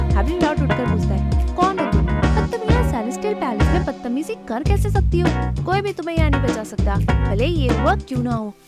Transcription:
Already playing: string section B3 D#4 F4
0.10 kick, closed hi-hat
0.27 muted fingered electric bass stroke, closed hi-hat
0.41 muted fingered electric bass stroke, snare, closed hi-hat, high conga
0.57 fingered electric bass D#2, closed hi-hat
0.70 clean electric guitar G#3 D#4 F4 B4, closed hi-hat, low conga
0.86 fingered electric bass F2, closed hi-hat, low conga
1.02 fingered electric bass C#2, closed hi-hat
1.18 closed hi-hat
1.32 kick, closed hi-hat, muted conga
1.48 closed hi-hat
1.61 snare, closed hi-hat, high conga
1.78 clean electric guitar G#3 D#4 F4 B4, closed hi-hat
1.92 fingered electric bass D#2, kick, snare, closed hi-hat, high conga
2.08 fingered electric bass D2, clean electric guitar G#3 D#4 F4 B4, closed hi-hat
2.22 fingered electric bass D#2, clean electric guitar G3 C#4 F#4 A#4, string section G3 C#4 F#4, kick, snare, crash
2.68 fingered electric bass D#2, clean electric guitar G3 C#4 F#4 A#4, kick, snare
3.60 fingered electric bass D#2, clean electric guitar G3 C#4 F#4 A#4, kick, snare, crash
4.66 fingered electric bass G#1, kick, closed hi-hat, muted conga
4.82 closed hi-hat
4.95 kick, closed hi-hat
5.12 fingered electric bass D#2, closed hi-hat
5.25 fingered electric bass B1, clean electric guitar B3 C#4 F#4 A#4, snare, closed hi-hat, high conga
5.42 closed hi-hat
5.56 closed hi-hat, low conga
5.72 closed hi-hat, low conga
5.87 closed hi-hat
6.02 closed hi-hat
6.17 fingered electric bass G#1, kick, closed hi-hat, muted conga
6.33 clean electric guitar B3 C#4 F#4 A#4, closed hi-hat
6.48 snare, closed hi-hat, high conga
6.65 closed hi-hat
6.78 muted fingered electric bass stroke, kick, snare, closed hi-hat, high conga
6.95 fingered electric bass G#1, closed hi-hat, high conga
7.08 fingered electric bass G#1, clean electric guitar B3 C#4 F#4 A#4, kick, closed hi-hat, muted conga
7.25 closed hi-hat
7.39 closed hi-hat, muted conga
7.55 fingered electric bass B1, closed hi-hat
7.69 fingered electric bass C#2, clean electric guitar B3 C#4 F#4 A#4, snare, closed hi-hat, high conga
7.86 closed hi-hat
8.00 closed hi-hat
8.15 closed hi-hat, low conga
8.31 closed hi-hat, low conga

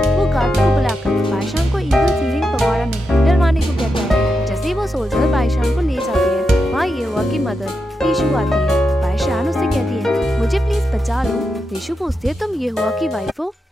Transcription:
Already playing: grand piano D#4 G#4 C5 D#5
0.03 upright bass F1, kick, ride
0.41 grand piano F4 G#4 C5 F5
0.54 upright bass G1, grand piano G4 C5 G5, kick, hi-hat pedal, ride
0.58 grand piano D#5
0.88 muted upright bass stroke, ride
1.05 upright bass G#1, grand piano G#3 C4 D#4 G4, kick
1.23 snare
1.40 snare
1.56 upright bass C2, kick, snare, hi-hat pedal, ride
1.91 grand piano G4 D#5 E5 G5, kick, ride
2.07 upright bass D#2, kick, ride
2.42 grand piano G#4 G#5
2.58 upright bass A#1, grand piano A#4 E5 G5 A#5, kick, hi-hat pedal, ride
2.93 ride
3.09 upright bass C#2, grand piano A#3 C#4 E4 G4, kick
3.59 upright bass D#2, snare, hi-hat pedal
3.76 upright bass C#2, snare
3.92 upright bass A#1, snare
4.10 upright bass G#1, grand piano G4 C5 D#5, kick, crash
4.62 closed hi-hat
4.96 open hi-hat
5.12 upright bass C2, grand piano A#3 C4 D#4 G4 C5, kick, open hi-hat
5.62 grand piano A#4, cross-stick, closed hi-hat
5.97 grand piano C5, muted upright bass stroke, snare
6.13 upright bass D#2, grand piano F4 F#4 C#5, kick, open hi-hat
6.49 grand piano C#4 F#4 A#4, kick, ride
7.00 open hi-hat
7.16 upright bass G#1, grand piano F#3 A#3 C4 F4, kick, open hi-hat
7.66 grand piano G#4, cross-stick, closed hi-hat
8.00 upright bass C2, grand piano F4 G#4 C5
8.18 upright bass C#2, grand piano G#3 C4 D#4 F4, kick, open hi-hat
8.52 grand piano D#5
8.68 grand piano F4 G#4 C#5, closed hi-hat
9.20 upright bass F2, grand piano F4 G#4 C5, kick, open hi-hat
9.54 grand piano C4 D#4 G#4 G5
9.70 upright bass G2, cross-stick, closed hi-hat
10.05 grand piano E4 G4 A#4
10.22 upright bass C2, kick, open hi-hat
10.73 closed hi-hat
11.07 open hi-hat
11.23 upright bass E2, grand piano G#3 A#3 E4 G4, kick, open hi-hat
11.75 cross-stick, closed hi-hat
12.08 upright bass E2
12.25 upright bass F2, kick, open hi-hat
12.76 grand piano G#4 C5 D#5, closed hi-hat
13.11 open hi-hat
13.26 upright bass C2, grand piano G#3 C4 D#4 G4 G5, kick, open hi-hat

